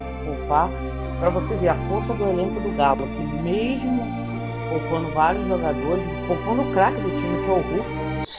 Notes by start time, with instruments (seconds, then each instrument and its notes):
Already playing: double bass section C2, viola section C4, cello section A4, violin section F5 D6
0.37 cello section G4
0.81 violin section D#5 G5
1.02 cello section F4
1.23 cello section D#4
1.46 cello section G4
1.67 viola section A3, cello section F4, violin section G5 A5
2.10 violin section F5
2.52 double bass section A#1, cello section D4, violin section F5 A#5
2.96 violin section A#5
3.39 viola section A#3, violin section F5 G5 A#5
3.87 viola section A#3, violin section D6
4.35 viola section D4, cello section A#4, violin section F5
4.81 violin section D#5
5.22 double bass section B1, viola section B3, cello section G4, violin section D5 G5
5.67 violin section A5
6.10 viola section B3, violin section B5 D6
6.53 viola section D4, violin section D6
6.96 cello section G4, violin section B5
7.42 violin section A5
7.83 double bass section C2, viola section D#4, cello section A#4, violin section D#5 G5 C6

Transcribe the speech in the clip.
poupar. Para você ver a força do elenco do Galo, que mesmo poupando vários jogadores, poupando o craque do time, que é o Hulk,